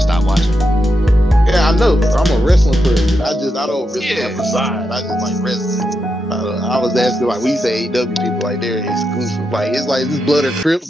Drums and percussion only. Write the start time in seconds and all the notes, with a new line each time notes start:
0.13 closed hi-hat
0.21 closed hi-hat
0.29 closed hi-hat
0.37 snare, closed hi-hat
0.45 closed hi-hat
0.53 closed hi-hat
0.60 closed hi-hat
0.84 closed hi-hat
1.07 kick, cross-stick, closed hi-hat
1.31 kick, closed hi-hat
1.55 closed hi-hat
1.79 closed hi-hat
2.02 cross-stick, closed hi-hat
2.10 closed hi-hat
2.18 closed hi-hat
2.26 snare, closed hi-hat
2.49 kick, closed hi-hat
2.73 snare, closed hi-hat
2.85 snare
2.97 snare, closed hi-hat
3.08 snare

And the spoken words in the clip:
stop watching. Yeah, I know. I'm a wrestling person. I just I don't really Yeah. have a side. I just like wrestling. I, I was asking like we say AEW people like they're exclusive. Like it's like this blood or crips.